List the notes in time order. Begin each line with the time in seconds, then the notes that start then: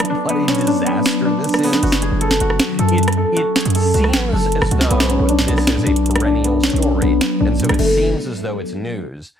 Already playing: F#3 B3 D4 F#4 A4
0.00 cross-stick, closed hi-hat
0.05 closed hi-hat
0.10 D4
0.29 B3, closed hi-hat
0.48 C#4, finger snap, snare, closed hi-hat
0.55 closed hi-hat
0.61 closed hi-hat
0.67 D4, closed hi-hat
0.86 B3, closed hi-hat
1.06 finger snap, snare, closed hi-hat
1.25 D4
1.44 closed hi-hat
1.49 closed hi-hat
1.54 cross-stick, closed hi-hat
1.59 closed hi-hat
1.63 B3, open hi-hat
1.73 snare
1.83 F#1 C#4 F#4 A4 G#5, closed hi-hat
1.92 finger snap, snare
2.02 G#4, closed hi-hat
2.12 F#1
2.21 A4, closed hi-hat
2.31 snare
2.40 F#1 F#4, closed hi-hat
2.50 cross-stick
2.59 finger snap, snare, closed hi-hat
2.79 F#2 A4, closed hi-hat
2.89 closed hi-hat
2.98 closed hi-hat
3.03 closed hi-hat
3.08 cross-stick, closed hi-hat
3.13 closed hi-hat
3.17 A4
3.36 F#4, closed hi-hat
3.56 G#4, finger snap, snare, closed hi-hat
3.61 closed hi-hat
3.65 F#2, closed hi-hat
3.70 closed hi-hat
3.75 A4, closed hi-hat
3.94 C#2 F#4, closed hi-hat
4.04 cross-stick
4.13 A1, finger snap, snare, closed hi-hat
4.33 F#1 A4
4.52 closed hi-hat
4.62 F#1, cross-stick
4.71 C#2 F#4, closed hi-hat
4.81 snare
4.90 B1 F#3 B3 D4, closed hi-hat
5.00 finger snap, snare
5.10 C#4, closed hi-hat
5.19 B1
5.29 D4, closed hi-hat
5.39 snare
5.48 B1 B3, closed hi-hat
5.58 cross-stick
5.67 finger snap, snare, closed hi-hat
5.77 B2
5.86 B1 D4, closed hi-hat
5.96 closed hi-hat
6.06 closed hi-hat
6.11 closed hi-hat
6.16 cross-stick, closed hi-hat
6.20 closed hi-hat
6.25 D4
6.44 B3, closed hi-hat
6.63 C#4, finger snap, snare, closed hi-hat
6.70 B1, closed hi-hat
6.76 closed hi-hat
6.82 D4, closed hi-hat
7.02 B1 B3, closed hi-hat
7.21 finger snap, snare, closed hi-hat
7.40 B1 D4
7.60 B2, closed hi-hat
7.64 closed hi-hat
7.69 B1, cross-stick, closed hi-hat
7.74 closed hi-hat
7.79 F#1 A3, crash